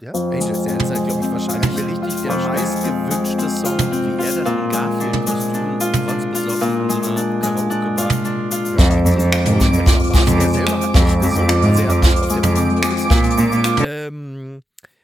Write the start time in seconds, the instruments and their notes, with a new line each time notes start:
0.13 harp F2, shaker
0.40 harp G#3, shaker
0.54 shaker
0.67 harp C4, shaker
0.80 mid tom
0.94 harp G#3, shaker
1.09 shaker
1.21 harp C4, shaker
1.48 harp F4, shaker
1.63 mid tom, shaker
1.75 harp C4, shaker
2.02 harp F4
2.10 shaker
2.17 shaker
2.29 harp F2, shaker
2.56 harp G#3, shaker
2.71 shaker
2.76 shaker
2.81 harp C4, shaker
2.84 shaker
3.10 harp G#3, shaker
3.25 shaker
3.38 harp C4, shaker
3.65 harp F4, shaker
3.79 mid tom, shaker
3.91 harp C4, shaker
4.18 harp F4, shaker
4.22 shaker
4.24 shaker
4.27 shaker
4.29 shaker
4.31 shaker
4.34 shaker
4.45 harp A#2, shaker
4.73 harp G#3, shaker
5.00 harp D4, shaker
5.13 mid tom
5.27 harp G#3, shaker
5.40 shaker
5.54 harp D4, shaker
5.80 harp F4, shaker
5.93 mid tom, shaker
6.08 harp D4, shaker
6.34 harp F4, shaker
6.49 shaker
6.52 shaker
6.55 shaker
6.59 harp A#2, shaker
6.62 shaker
6.66 shaker
6.72 shaker
6.89 harp G#3, shaker
7.03 shaker
7.16 harp D4, shaker
7.42 harp G#3, shaker
7.57 shaker
7.70 harp D4, shaker
7.98 harp F4, shaker
8.10 mid tom, shaker
8.25 harp D4, shaker
8.51 harp F4, shaker
8.65 shaker
8.77 cello F2, harp F2, synth texture D6, kick, closed hi-hat, shaker
8.90 closed hi-hat
9.05 cello F2, harp C4, shaker
9.18 cello F2, shaker
9.32 harp F4, finger snap, shaker
9.45 cello G#2, closed hi-hat, mid tom
9.58 harp C4, kick, shaker
9.73 cello F2, closed hi-hat, shaker
9.86 harp F4, kick, closed hi-hat, shaker
10.00 closed hi-hat
10.03 closed hi-hat
10.07 closed hi-hat
10.13 harp G#3, kick, closed hi-hat, shaker
10.27 cello F2, mid tom, shaker
10.40 harp C4, closed hi-hat, shaker
10.54 closed hi-hat
10.67 harp G#3, finger snap, shaker
10.81 closed hi-hat, shaker
10.94 cello F2, harp F2, kick, closed hi-hat, shaker
11.09 closed hi-hat
11.21 cello F2, harp C4, shaker
11.35 cello F2, shaker
11.47 harp F4, finger snap, closed hi-hat, shaker
11.62 cello G#2, closed hi-hat
11.75 harp C4, shaker
11.88 cello F2, closed hi-hat, shaker
12.02 harp F4, kick, closed hi-hat, shaker
12.16 closed hi-hat
12.22 closed hi-hat
12.29 harp G#3, closed hi-hat, shaker
12.36 closed hi-hat
12.43 cello F2, mid tom, shaker
12.55 harp C4, closed hi-hat, shaker
12.70 closed hi-hat
12.76 closed hi-hat
12.83 harp G#3, finger snap, closed hi-hat, shaker
12.90 closed hi-hat
12.97 closed hi-hat, shaker
13.10 cello A#2, harp A#2, kick, closed hi-hat, shaker
13.17 closed hi-hat
13.24 closed hi-hat
13.30 closed hi-hat
13.37 cello A#2, harp D4, shaker
13.52 cello A#2, shaker
13.64 harp F4, finger snap, closed hi-hat, shaker
13.77 cello D3, closed hi-hat, mid tom